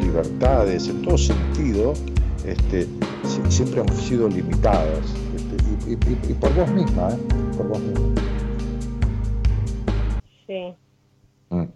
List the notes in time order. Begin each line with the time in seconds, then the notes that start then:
Already playing: C#3 G#3 C4 A#4
0.02 kick, closed hi-hat
0.23 closed hi-hat, cabasa
0.44 C#2 C#3 G#3 C4 F4, kick, closed hi-hat, cabasa
0.67 closed hi-hat, cabasa
0.88 closed hi-hat
1.09 C#2, closed hi-hat, cabasa
1.30 snare, closed hi-hat, cabasa
1.52 closed hi-hat, cabasa
1.74 closed hi-hat
1.95 closed hi-hat, cabasa
2.16 kick, closed hi-hat, cabasa
2.38 closed hi-hat, cabasa
2.59 kick, closed hi-hat
2.81 closed hi-hat, cabasa
3.02 snare, closed hi-hat, cabasa
3.23 C#3 G#3 C4 A#4, closed hi-hat, cabasa
3.45 F2, closed hi-hat
3.66 closed hi-hat, cabasa
3.86 G#1 C3 G#3 A#3 G4, kick, closed hi-hat, cabasa
4.09 closed hi-hat, cabasa
4.31 closed hi-hat
4.52 G#1, closed hi-hat, cabasa
4.73 snare, closed hi-hat, cabasa
4.94 closed hi-hat, cabasa
5.15 closed hi-hat
5.38 closed hi-hat, cabasa
5.58 kick, closed hi-hat, cabasa
5.80 closed hi-hat, cabasa
6.01 kick, closed hi-hat
6.23 C2, closed hi-hat, cabasa
6.44 C2, snare, closed hi-hat, cabasa
6.66 C3 G#3 A#3 A#4, closed hi-hat, cabasa
6.87 kick, closed hi-hat
7.09 closed hi-hat, cabasa
7.29 G#1 C3 G#3 A#3 G4, kick, closed hi-hat, cabasa
7.52 closed hi-hat, cabasa
7.74 closed hi-hat
7.95 G#1, closed hi-hat, cabasa
8.16 snare, closed hi-hat, cabasa
8.38 closed hi-hat, cabasa
8.59 closed hi-hat
8.81 closed hi-hat, cabasa
9.02 G#1, kick, closed hi-hat, cabasa
9.24 closed hi-hat, cabasa
9.45 G#2, kick, closed hi-hat
9.67 G#1, closed hi-hat, cabasa
9.88 G#1, snare, closed hi-hat, cabasa
10.10 closed hi-hat, cabasa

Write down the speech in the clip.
libertades, en todo sentido, este, si- siempre han sido limitados. Este, y- y por vos misma, ¿eh? Por vos misma. Sí.